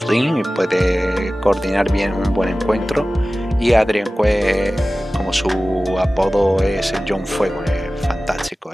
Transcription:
0.00 0.22 A#2 loud
0.00 1.89 A#2 medium
0.00 1.90 A#2 medium
0.00 0.44 A3 medium
0.00 1.91 A#3 medium
0.00 1.86 D4 medium
0.00 1.88 D4 medium
0.00 2.97 F4 medium
0.00 1.86 A4 medium
0.00 1.90 A4 medium
0.00 1.91 C5 medium
0.00 1.91 C#5 medium
0.00 1.05 D5 medium
0.00 0.19 A5 medium
0.00 4.74 A5 medium
0.07 0.80 D4 medium
0.07 0.45 D6 medium
0.07 open hi-hat soft
0.44 1.16 A3 medium
0.44 0.78 F6 loud
0.44 closed hi-hat medium
0.80 1.85 A#1 loud
0.80 1.52 D4 medium
0.80 1.49 F6 loud
0.80 kick loud
0.80 closed hi-hat medium
1.16 1.88 A3 medium
1.16 cross-stick loud
1.16 closed hi-hat medium
1.53 2.25 D4 medium
1.53 open hi-hat medium
1.87 2.23 G1 loud
1.87 2.29 G3 medium
1.87 4.78 G3 medium
1.87 4.75 A#3 medium
1.87 2.30 D4 medium
1.87 4.75 F4 medium
1.87 2.30 F4 medium
1.87 2.31 A4 medium
1.87 kick loud
1.87 closed hi-hat medium
1.91 2.31 A#4 medium
2.25 3.12 G1 loud
2.25 3.32 A#3 medium
2.25 kick loud
2.25 closed hi-hat medium
2.41 2.70 G3 medium
2.41 2.70 D4 medium
2.41 2.71 F4 medium
2.41 2.71 A4 medium
2.41 cross-stick medium
2.45 2.72 C5 medium
2.60 6.11 A4 medium
2.60 cross-stick loud
2.60 closed hi-hat medium
2.77 3.89 G3 medium
2.77 3.89 D4 medium
2.77 3.90 F4 medium
2.77 3.90 A4 medium
2.82 3.91 C5 loud
2.96 3.69 F4 medium
2.96 closed hi-hat medium
3.15 3.50 G1 loud
3.15 kick loud
3.33 4.04 A#3 medium
3.33 closed hi-hat medium
3.51 3.86 G1 loud
3.51 kick loud
3.69 4.41 F4 medium
3.69 kick loud
3.69 closed hi-hat medium
4.05 4.85 A#3 medium
4.05 cross-stick loud
4.05 closed hi-hat medium
4.23 4.76 G1 loud
4.23 kick medium
4.41 5.68 F4 medium
4.41 4.59 A4 medium
4.41 closed hi-hat medium
4.41 open hi-hat medium
4.53 closed hi-hat medium
4.60 4.79 C5 medium
4.66 closed hi-hat medium
4.76 5.12 D1 loud
4.76 5.87 D3 medium
4.76 6.22 D3 medium
4.76 5.88 C4 medium
4.76 5.88 D4 medium
4.76 5.89 F4 medium
4.76 5.15 D5 medium
4.76 5.97 G5 medium
4.76 kick loud
4.76 closed hi-hat medium
4.76 crash loud
4.80 5.89 C5 medium
4.96 5.31 F3 medium
5.14 6.01 A1 loud
5.14 5.49 C4 medium
5.14 5.83 F5 loud
5.14 kick loud
5.14 closed hi-hat medium
5.32 6.04 F3 medium
5.50 5.85 C4 medium
5.50 clap loud
5.50 closed hi-hat medium
5.68 7.13 E4 medium
5.86 6.57 C4 medium
5.86 6.20 E5 medium
5.86 closed hi-hat medium
6.04 6.42 D1 loud
6.04 6.40 F3 medium
6.04 kick loud
6.22 7.67 D3 medium
6.22 6.79 D5 medium
6.22 closed hi-hat medium
6.40 6.58 F2 loud
6.40 6.76 F3 medium
6.57 7.63 D1 loud
6.57 7.13 D3 medium
6.57 6.94 C4 medium
6.57 7.13 D4 medium
6.57 7.14 E4 medium
6.57 7.14 F4 medium
6.57 kick loud
6.57 closed hi-hat medium
6.61 7.15 D5 medium
6.77 7.48 F3 medium
6.77 6.94 E5 medium
6.95 7.30 C4 medium
6.95 7.29 F5 medium
6.95 clap loud
6.95 closed hi-hat medium
7.29 7.57 D3 medium
7.29 8.02 C4 medium
7.29 7.58 D4 medium
7.29 7.58 E4 medium
7.29 7.59 F4 medium
7.29 7.50 A4 medium
7.29 8.48 E6 medium
7.29 open hi-hat medium
7.33 7.60 C5 medium
7.49 7.85 F3 medium
7.49 7.68 C5 medium
7.65 8.02 D1 loud
7.65 8.48 D3 medium
7.65 8.48 C4 medium
7.65 8.48 D4 medium
7.65 8.48 F4 medium
7.65 7.81 D5 medium
7.65 kick loud
7.65 closed hi-hat medium
7.70 8.48 C5 medium
7.85 8.21 F3 medium
8.03 8.48 D1 loud
8.03 8.38 C4 medium
8.03 8.48 F5 loud
8.03 kick loud
8.03 closed hi-hat medium
8.21 8.48 F3 medium
8.39 8.48 C4 medium
8.39 clap loud
8.39 closed hi-hat medium

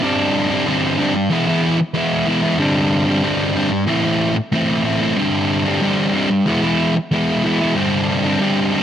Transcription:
0.01 0.65 G2 medium
0.01 0.66 D3 medium
0.01 0.51 G3 loud
0.01 0.50 C4 medium
0.01 0.48 D4 loud
0.50 0.66 G3 medium
0.50 0.67 C4 medium
0.50 0.68 D4 medium
0.66 1.29 G2 medium
0.66 0.97 D3 medium
0.66 0.98 G3 loud
0.66 0.99 C4 loud
0.66 1.00 D4 loud
0.99 1.15 D3 medium
0.99 1.14 G3 medium
0.99 1.14 C4 medium
0.99 1.14 D4 medium
1.15 muted distorted electric guitar stroke medium
1.30 1.79 E3 medium
1.30 1.49 G#3 medium
1.30 1.47 B3 medium
1.30 1.46 E4 medium
1.47 1.79 G#3 medium
1.47 1.79 B3 medium
1.47 1.78 E4 medium
1.79 muted distorted electric guitar stroke medium
1.94 2.25 E3 medium
1.94 2.27 G#3 medium
1.94 2.27 B3 medium
1.94 2.28 E4 loud
2.27 2.58 E3 medium
2.27 2.44 G#3 medium
2.27 2.42 B3 medium
2.27 2.41 E4 medium
2.42 2.59 G#3 medium
2.42 2.58 B3 medium
2.42 2.57 E4 medium
2.59 3.21 G2 medium
2.59 3.22 D3 medium
2.59 3.09 G3 medium
2.59 3.07 C4 medium
2.59 3.06 D4 medium
3.08 3.23 G3 medium
3.08 3.23 C4 medium
3.08 3.24 D4 medium
3.23 3.86 G2 loud
3.23 3.53 D3 medium
3.23 3.55 G3 loud
3.23 3.55 C4 loud
3.23 3.56 D4 loud
3.54 3.71 D3 medium
3.54 3.71 G3 medium
3.54 3.70 C4 medium
3.54 3.70 D4 medium
3.71 muted distorted electric guitar stroke soft
3.87 4.36 A2 medium
3.87 4.35 E3 medium
3.87 4.05 A3 loud
3.87 4.04 C4 medium
3.87 4.02 E4 loud
4.03 4.35 A3 medium
4.03 4.35 C4 medium
4.03 4.35 E4 medium
4.36 muted distorted electric guitar stroke medium
4.52 5.16 A2 medium
4.52 4.83 E3 medium
4.52 4.84 A3 medium
4.52 4.85 C4 loud
4.52 4.86 E4 loud
4.84 5.16 E3 medium
4.84 5.03 A3 medium
4.84 5.01 C4 medium
4.84 5.00 E4 medium
5.01 5.17 A3 medium
5.01 5.17 C4 medium
5.01 5.16 E4 medium
5.17 5.80 G2 loud
5.17 5.81 D3 medium
5.17 5.67 G3 loud
5.17 5.65 C4 medium
5.17 5.64 D4 medium
5.65 5.82 G3 medium
5.65 5.83 C4 medium
5.65 5.83 D4 medium
5.81 6.45 G2 loud
5.81 6.12 D3 loud
5.81 6.13 G3 medium
5.81 6.14 C4 loud
5.81 6.15 D4 loud
6.13 6.30 D3 medium
6.13 6.30 G3 medium
6.13 6.30 C4 medium
6.13 6.29 D4 medium
6.30 muted distorted electric guitar stroke soft
6.46 6.95 E3 medium
6.46 6.64 G#3 loud
6.46 6.62 B3 medium
6.46 6.61 E4 medium
6.62 6.96 G#3 medium
6.62 6.95 B3 medium
6.62 6.95 E4 medium
6.96 muted distorted electric guitar stroke medium
7.11 7.43 E3 medium
7.11 7.44 G#3 loud
7.11 7.45 B3 loud
7.11 7.46 E4 medium
7.44 7.75 E3 medium
7.44 7.62 G#3 medium
7.44 7.60 B3 medium
7.44 7.59 E4 medium
7.60 7.76 G#3 medium
7.60 7.75 B3 medium
7.60 7.74 E4 medium
7.76 8.39 G2 medium
7.76 8.40 D3 medium
7.76 8.26 G3 loud
7.76 8.24 C4 loud
7.76 8.23 D4 medium
8.24 8.40 G3 medium
8.24 8.41 C4 medium
8.24 8.42 D4 medium
8.40 8.83 G2 loud
8.40 8.72 D3 medium
8.40 8.73 G3 loud
8.40 8.74 C4 loud
8.40 8.75 D4 loud
8.73 8.83 D3 medium
8.73 8.83 G3 medium
8.73 8.83 C4 medium
8.73 8.83 D4 medium

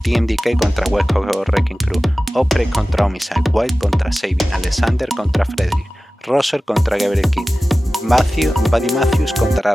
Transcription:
0.05 0.11 C2 medium
0.05 closed hi-hat soft
0.15 kick loud
0.15 high conga soft
0.29 0.35 G1 medium
0.39 closed hi-hat medium
0.39 high woodblock medium
0.53 0.58 C2 medium
0.53 high conga soft
0.62 0.71 G1 medium
0.62 kick loud
0.62 snare loud
0.76 0.82 G1 medium
0.86 0.94 G1 medium
0.86 closed hi-hat medium
0.86 high conga soft
1.00 1.06 C2 medium
1.00 high woodblock medium
1.09 kick loud
1.23 high conga soft
1.33 closed hi-hat medium
1.47 1.53 C2 loud
1.57 kick loud
1.57 high conga soft
1.57 high woodblock medium
1.80 1.89 C2 medium
1.80 closed hi-hat medium
1.80 mid tom medium
1.94 2.00 C2 medium
1.94 closed hi-hat soft
1.94 high conga soft
2.04 kick loud
2.18 2.24 G1 medium
2.18 high woodblock medium
2.27 closed hi-hat medium
2.27 high conga soft
2.42 2.47 C2 medium
2.51 2.60 G1 medium
2.51 kick loud
2.51 snare loud
2.65 2.71 G1 medium
2.65 high conga soft
2.75 2.83 G1 medium
2.75 closed hi-hat medium
2.75 mid tom medium
2.75 high woodblock medium
2.89 2.95 C2 medium
2.98 kick loud
2.98 high conga soft
3.22 closed hi-hat medium
3.36 3.42 C2 medium
3.36 high conga soft
3.36 high woodblock medium
3.46 kick loud
3.69 3.78 C2 medium
3.69 closed hi-hat medium
3.69 high conga soft
3.83 3.89 C2 medium
3.83 closed hi-hat soft
3.93 kick loud
3.93 high woodblock medium
4.07 4.13 G1 medium
4.07 high conga soft
4.16 closed hi-hat medium
4.31 4.36 C2 medium
4.40 4.49 G1 medium
4.40 kick loud
4.40 snare loud
4.40 high conga soft
4.54 4.60 G1 medium
4.54 high woodblock medium
4.64 4.72 G1 medium
4.64 closed hi-hat medium
4.78 4.84 C2 medium
4.78 high conga soft
4.87 kick loud
5.11 closed hi-hat medium
5.11 high conga soft
5.11 high woodblock medium
5.25 5.31 C2 loud
5.35 kick loud
5.49 high conga soft
5.58 5.67 C2 medium
5.58 closed hi-hat medium
5.58 mid tom medium
5.72 5.78 C2 medium
5.72 closed hi-hat soft
5.72 high woodblock medium
6.76 9.59 F4 medium
6.76 9.59 G4 medium
6.76 kick loud
6.76 high woodblock medium
6.76 shaker medium
6.88 9.59 G4 medium
6.88 shaker soft
7.00 closed hi-hat medium
7.00 high conga soft
7.00 shaker medium
7.14 7.20 C2 medium
7.14 shaker soft
7.23 9.59 C5 medium
7.23 kick loud
7.23 shaker medium
7.38 9.59 G5 medium
7.38 high conga soft
7.38 high woodblock medium
7.38 shaker soft
7.47 7.56 C2 medium
7.47 closed hi-hat medium
7.47 shaker medium
7.61 7.67 C2 medium
7.61 shaker soft
7.71 kick loud
7.71 high conga soft
7.71 shaker medium
7.85 7.91 G1 medium
7.85 shaker soft
7.94 closed hi-hat medium
7.94 high woodblock medium
7.94 shaker medium
8.08 8.14 C2 medium
8.08 high conga soft
8.08 shaker soft
8.18 8.27 G1 medium
8.18 kick loud
8.18 snare loud
8.18 shaker soft
8.32 8.38 G1 medium
8.32 shaker soft
8.42 8.50 G1 medium
8.42 closed hi-hat medium
8.42 high conga soft
8.42 shaker medium
8.56 8.62 C2 medium
8.56 high woodblock medium
8.56 shaker soft
8.65 kick loud
8.65 shaker medium
8.79 high conga soft
8.79 shaker soft
8.89 closed hi-hat loud
8.89 shaker medium
9.03 9.09 C2 loud
9.03 shaker soft
9.13 kick loud
9.13 high conga soft
9.13 high woodblock medium
9.13 shaker medium
9.27 shaker soft
9.36 9.45 C2 medium
9.36 closed hi-hat loud
9.36 mid tom medium
9.36 shaker medium
9.50 9.56 C2 medium
9.50 high conga soft
9.50 shaker soft

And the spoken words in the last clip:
TMDK contra West Coast Wrecking Crew, Osprey contra Homicide, White contra Sabin, Alexander contra Frederick, Rosser contra Gabriel King, Buddy Matthews contra